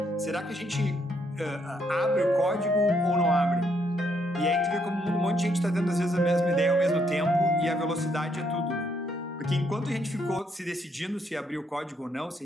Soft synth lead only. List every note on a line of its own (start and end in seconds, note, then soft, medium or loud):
0.00 0.35 C5 medium
1.80 2.19 C5 medium
2.18 2.56 C#5 medium
2.55 2.92 D#5 medium
2.91 3.63 F5 loud
6.17 6.55 C5 medium
6.54 6.89 C#5 medium
6.87 7.24 D#5 medium
7.25 7.94 F5 loud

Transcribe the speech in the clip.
Será que a gente uh, abre o código ou não abre? E aí tu vê como um monte de gente está tendo às vezes a mesma ideia ao mesmo tempo e a velocidade é tudo, né? Porque enquanto a gente ficou se decidindo se abrir o código ou não, se a